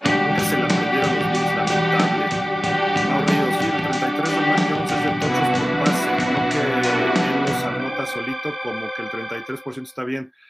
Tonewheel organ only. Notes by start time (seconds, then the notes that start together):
0.05 G3 F#5 D6
5.23 B4 E5
7.80 C5 G5 D6